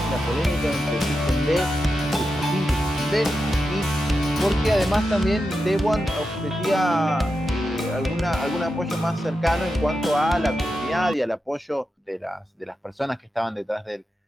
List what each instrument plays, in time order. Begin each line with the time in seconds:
Already playing: picked electric bass A1, distorted electric guitar A2 E3 A3 C4 E4, clean electric guitar A5
0.02 tambourine
0.17 picked electric bass C#2, distorted electric guitar A2 E3 A3 C4 E4
0.44 picked electric bass D2, distorted electric guitar D3 A3 D4 F#4, clean electric guitar D5, kick, open hi-hat, tambourine
0.72 distorted electric guitar D3 A3 D4 F#4, picked electric bass D3, tambourine
0.87 clean electric guitar D5, tambourine
1.00 picked electric bass D2, distorted electric guitar D3 A3 D4 F#4, snare, open hi-hat, tambourine
1.28 distorted electric guitar D3 A3 D4 F#4, picked electric bass D3, kick, tambourine
1.43 tambourine
1.55 picked electric bass D2, distorted electric guitar D3 A3 D4 F#4, clean electric guitar F#5, open hi-hat
1.84 distorted electric guitar D3 A3 D4 F#4, picked electric bass D3, kick
1.99 tambourine
2.12 picked electric bass D2, distorted electric guitar D3 A3 D4 F#4, clean electric guitar A5, snare, open hi-hat, tambourine
2.28 tambourine
2.40 distorted electric guitar D3 A3 D4 F#4, picked electric bass D3, clean electric guitar A5, tambourine
2.68 picked electric bass D2, distorted electric guitar D3 A3 D4 F#4, kick, open hi-hat, tambourine
2.83 tambourine
2.97 distorted electric guitar D3 A3 D4 F#4, picked electric bass D3, tambourine
3.24 picked electric bass D2, distorted electric guitar D3 A3 D4 F#4, snare, open hi-hat, tambourine
3.39 tambourine
3.52 distorted electric guitar D3 A3 D4 F#4, picked electric bass D3, kick, tambourine
3.82 picked electric bass D2, distorted electric guitar D3 A3 D4 F#4, open hi-hat
3.96 tambourine
4.09 picked electric bass D3, distorted electric guitar D3 A3 D4 F#4, kick, tambourine
4.23 tambourine
4.36 picked electric bass D2, distorted electric guitar D3 A3 D4 F#4, snare, tambourine
4.51 kick, tambourine
4.65 picked electric bass A#1, distorted electric guitar D3 A3 D4 F#4, mid tom, tambourine
4.79 snare, tambourine
4.94 distorted electric guitar A2 E3 A3, clean electric guitar A3, kick, crash
5.22 distorted electric guitar A2 E3, kick
5.37 clean electric guitar C4
5.50 distorted electric guitar A2 E3, clean electric guitar D4, cross-stick, open hi-hat
5.79 distorted electric guitar A2 E3, kick
5.93 clean electric guitar C4, kick
6.06 distorted electric guitar A2 E3 A3, clean electric guitar E4, kick, open hi-hat
6.36 distorted electric guitar A2 E3
6.51 clean electric guitar E4
6.63 distorted electric guitar A2 E3, clean electric guitar D4, cross-stick, open hi-hat
6.91 distorted electric guitar A2 E3
7.08 clean electric guitar C4
7.20 distorted electric guitar A2 E3, kick, open hi-hat
7.48 distorted electric guitar A2 E3 A3, kick
7.77 distorted electric guitar A2 E3, cross-stick, open hi-hat
8.05 distorted electric guitar A2 E3, clean electric guitar C4, kick
8.19 kick
8.33 distorted electric guitar A2 E3 A3, kick, open hi-hat
8.62 distorted electric guitar A2 E3
8.89 distorted electric guitar A2 E3, cross-stick, open hi-hat
9.18 distorted electric guitar A2 E3
9.46 distorted electric guitar D3 A3 D4, clean electric guitar C4, kick, open hi-hat
9.75 distorted electric guitar D3 A3, kick
9.89 clean electric guitar D4
10.03 distorted electric guitar D3 A3, clean electric guitar E4, snare, open hi-hat
10.31 distorted electric guitar D3 A3, kick
10.45 clean electric guitar D4, kick
10.59 distorted electric guitar D3 A3 D4, clean electric guitar F#4, kick, open hi-hat
10.88 distorted electric guitar D3 A3
11.02 clean electric guitar F#4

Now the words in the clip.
y la polémica entre System D, o System 5 y System D, y porque además también Debian ofrecía eh, alguna, algún apoyo más cercano en cuanto a la comunidad y al apoyo de las, de las personas que estaban detrás del,